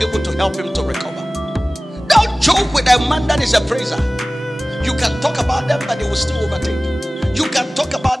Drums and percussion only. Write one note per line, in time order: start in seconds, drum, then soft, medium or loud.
0.13 closed hi-hat medium
0.54 closed hi-hat medium
0.94 clap loud
0.94 closed hi-hat medium
1.35 closed hi-hat medium
1.55 kick medium
1.76 closed hi-hat medium
2.16 kick loud
2.16 closed hi-hat medium
2.56 clap loud
2.56 closed hi-hat medium
2.97 closed hi-hat soft
3.38 kick loud
3.38 closed hi-hat medium
3.78 closed hi-hat medium
3.98 kick loud
4.19 clap loud
4.19 closed hi-hat medium
4.59 closed hi-hat medium
5.00 closed hi-hat medium
5.41 kick loud
5.41 closed hi-hat medium
5.81 clap loud
5.81 closed hi-hat medium
6.22 closed hi-hat soft
6.62 closed hi-hat medium
7.03 closed hi-hat medium
7.22 kick loud
7.43 clap loud
7.43 closed hi-hat medium
7.83 closed hi-hat medium
8.04 kick medium